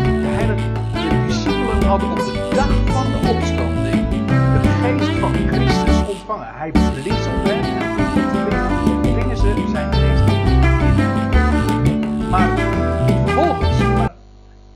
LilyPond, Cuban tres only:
\new Staff \with { instrumentName = "Cuban tres" } { \time 4/4 \key g \major \tempo 4 = 170 fis'8 d'4 a8 fis'8 a4 b'8 | b4 d'8 b4 d'4 cis''8~ | cis''8 a'4 e'8 cis''8 e'4 g'8 | g4 c'8 g4 c'4 fis'8 |
<a d' fis'>8 <a d' fis'>8 r2 <a d' fis'>8 r8 | g4 e'8 g'4 e'4 g8~ | g8 b4 g'4 b4 g8 | g4 e'8 g'4 e'4 r8 |
r8 a4 fis'4 a4 g8 | g4 d'8 g'4 d'4 a8 | }